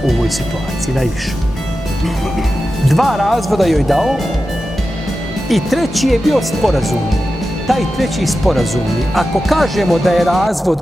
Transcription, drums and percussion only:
0.09 kick, snare, crash
0.39 closed hi-hat
0.68 snare, closed hi-hat
0.97 closed hi-hat
1.27 snare, closed hi-hat
1.42 kick
1.56 closed hi-hat
1.86 snare, closed hi-hat
2.00 kick
2.15 closed hi-hat
2.44 kick, snare, closed hi-hat
2.74 closed hi-hat
3.03 snare, closed hi-hat
3.32 closed hi-hat
3.61 snare, closed hi-hat
3.76 kick
3.91 closed hi-hat
4.20 snare, closed hi-hat
4.34 kick
4.49 closed hi-hat
4.78 kick, snare, crash
5.08 snare, closed hi-hat
5.36 snare, closed hi-hat
5.66 snare, closed hi-hat
5.95 snare, closed hi-hat
6.10 kick
6.24 snare, closed hi-hat
6.53 snare, closed hi-hat
6.68 kick
6.83 snare, closed hi-hat
7.12 kick, snare
7.42 snare
7.70 snare
7.99 snare
8.29 snare
8.43 kick
8.57 snare
8.87 snare
9.01 kick
9.16 snare
9.45 kick, snare, crash
9.60 snare
9.74 snare
9.89 snare
10.03 snare
10.19 snare
10.33 snare

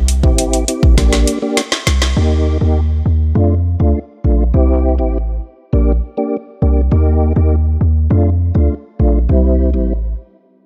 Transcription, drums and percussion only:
0.08 closed hi-hat
0.23 kick
0.38 closed hi-hat
0.53 closed hi-hat
0.68 closed hi-hat
0.83 kick
0.98 kick, snare, closed hi-hat
1.13 snare, closed hi-hat
1.27 closed hi-hat
1.57 snare, closed hi-hat
1.72 snare
1.87 snare, closed hi-hat
2.02 snare

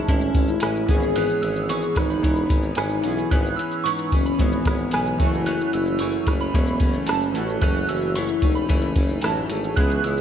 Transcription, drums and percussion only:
0.08 kick, closed hi-hat, tambourine, shaker
0.20 shaker
0.34 kick, closed hi-hat, tambourine, shaker
0.48 shaker
0.60 cross-stick, closed hi-hat, tambourine, shaker
0.75 shaker
0.89 kick, closed hi-hat, tambourine, shaker
1.02 shaker
1.16 closed hi-hat, tambourine, shaker
1.30 shaker
1.43 closed hi-hat, shaker
1.55 shaker
1.69 closed hi-hat, tambourine, shaker
1.82 shaker
1.96 kick, cross-stick, closed hi-hat, tambourine, shaker
2.10 shaker
2.24 kick, closed hi-hat, shaker
2.36 shaker
2.50 kick, closed hi-hat, tambourine, shaker
2.63 shaker
2.75 cross-stick, closed hi-hat, tambourine, shaker
2.90 shaker
3.04 closed hi-hat, tambourine, shaker
3.18 shaker
3.31 kick, closed hi-hat, tambourine, shaker
3.46 shaker
3.59 closed hi-hat, shaker
3.72 shaker
3.85 closed hi-hat, tambourine, shaker
3.98 shaker
4.11 kick, closed hi-hat, tambourine, shaker
4.26 shaker
4.39 kick, closed hi-hat, tambourine, shaker
4.52 shaker
4.65 kick, cross-stick, closed hi-hat, tambourine, shaker
4.78 shaker
4.91 cross-stick, closed hi-hat, tambourine, shaker
5.06 shaker
5.20 kick, closed hi-hat, tambourine, shaker
5.33 shaker
5.46 closed hi-hat, tambourine, shaker
5.60 shaker
5.73 closed hi-hat, shaker
5.86 shaker
5.99 closed hi-hat, tambourine, shaker
6.12 shaker
6.27 kick, cross-stick, closed hi-hat, tambourine, shaker
6.40 shaker
6.54 kick, closed hi-hat, tambourine, shaker
6.67 shaker
6.80 kick, closed hi-hat, tambourine, shaker
6.93 shaker
7.07 cross-stick, closed hi-hat, tambourine, shaker
7.21 shaker
7.35 closed hi-hat, tambourine, shaker
7.49 shaker
7.62 kick, closed hi-hat, tambourine, shaker
7.76 shaker
7.89 closed hi-hat, shaker
8.01 shaker
8.15 closed hi-hat, tambourine, shaker
8.28 shaker
8.42 kick, closed hi-hat, tambourine, shaker
8.55 shaker
8.69 kick, closed hi-hat, shaker
8.81 shaker
8.96 kick, closed hi-hat, tambourine, shaker
9.09 shaker
9.21 cross-stick, closed hi-hat, tambourine, shaker
9.36 shaker
9.50 closed hi-hat, tambourine, shaker
9.64 shaker
9.77 kick, closed hi-hat, tambourine, shaker
9.91 shaker
10.04 closed hi-hat, shaker
10.17 shaker

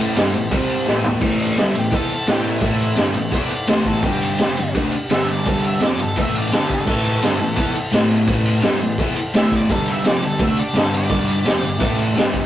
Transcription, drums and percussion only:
0.16 snare, ride
0.34 ride
0.51 kick, ride
0.69 ride
0.87 snare
1.04 floor tom
1.21 kick, crash
1.39 ride
1.57 snare, ride
1.75 ride
1.91 kick, ride
2.09 ride
2.26 snare, ride
2.44 ride
2.60 kick, ride
2.78 ride
2.96 snare, ride
3.14 ride
3.32 kick, ride
3.50 ride
3.67 snare, ride
3.85 kick, ride
4.02 kick, ride
4.21 ride
4.38 snare, ride
4.57 ride
4.75 kick, ride
4.92 ride
5.10 snare, ride
5.28 ride
5.45 kick, ride
5.64 ride
5.80 snare, ride
5.99 ride
6.16 kick, ride
6.35 ride
6.52 snare, ride
6.70 kick, ride
6.87 kick, crash
7.04 ride
7.22 snare, ride
7.39 ride
7.56 kick, ride
7.75 ride
7.92 snare, ride
8.11 ride
8.28 kick, ride
8.45 ride
8.62 snare, ride
8.80 ride
8.98 kick, ride
9.16 ride
9.34 snare, ride
9.52 kick, ride
9.69 kick, ride
9.88 ride
10.04 snare, ride
10.22 ride
10.39 kick, ride
10.57 ride
10.75 snare, ride
10.94 ride
11.09 kick, ride
11.28 ride
11.45 snare, ride
11.63 ride
11.80 kick, ride
11.98 ride
12.17 snare, ride
12.34 kick, ride

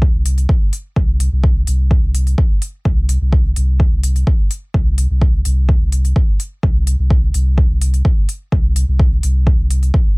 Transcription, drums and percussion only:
0.02 kick
0.26 open hi-hat
0.38 open hi-hat
0.49 kick
0.73 open hi-hat
0.96 kick
1.20 open hi-hat
1.44 kick
1.67 open hi-hat
1.91 kick
2.15 open hi-hat
2.27 open hi-hat
2.38 kick
2.62 open hi-hat
2.85 kick
3.09 open hi-hat
3.33 kick
3.56 open hi-hat
3.80 kick
4.03 open hi-hat
4.16 open hi-hat
4.27 kick
4.51 open hi-hat
4.74 kick
4.98 open hi-hat
5.22 kick
5.45 open hi-hat
5.69 kick
5.92 open hi-hat
6.05 open hi-hat
6.16 kick
6.40 open hi-hat
6.63 kick
6.87 open hi-hat
7.10 kick
7.34 open hi-hat
7.58 kick
7.81 open hi-hat
7.94 open hi-hat
8.05 kick
8.29 open hi-hat
8.52 kick
8.76 open hi-hat
8.99 kick
9.23 open hi-hat
9.47 kick
9.71 open hi-hat
9.83 open hi-hat
9.94 kick

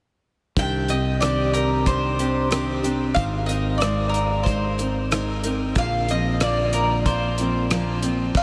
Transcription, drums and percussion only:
0.57 kick, closed hi-hat
0.88 closed hi-hat
1.22 cross-stick, closed hi-hat
1.54 closed hi-hat
1.86 kick, closed hi-hat
2.19 closed hi-hat
2.52 cross-stick, closed hi-hat
2.84 closed hi-hat
3.16 kick, closed hi-hat
3.49 closed hi-hat
3.81 cross-stick, closed hi-hat
4.14 closed hi-hat
4.46 kick, closed hi-hat
4.79 closed hi-hat
5.12 cross-stick, closed hi-hat
5.44 closed hi-hat
5.75 kick, closed hi-hat
6.09 closed hi-hat
6.40 cross-stick, closed hi-hat
6.73 closed hi-hat
7.06 kick, closed hi-hat
7.38 closed hi-hat
7.71 cross-stick, closed hi-hat
8.03 closed hi-hat
8.35 kick, crash

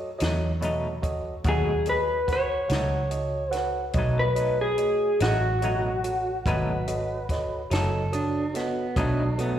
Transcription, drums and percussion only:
0.20 snare, closed hi-hat
0.62 closed hi-hat
1.03 kick, closed hi-hat
1.44 kick, closed hi-hat
1.86 closed hi-hat
2.28 kick, snare, closed hi-hat
2.69 snare, closed hi-hat
3.11 closed hi-hat
3.52 snare, closed hi-hat
3.93 kick, closed hi-hat
4.36 closed hi-hat
4.78 closed hi-hat
5.20 snare, closed hi-hat
5.62 closed hi-hat
6.04 closed hi-hat
6.46 kick, closed hi-hat
6.87 closed hi-hat
7.29 kick, snare, closed hi-hat
7.71 snare, closed hi-hat
8.13 closed hi-hat
8.55 snare, closed hi-hat
8.96 kick, closed hi-hat
9.39 closed hi-hat

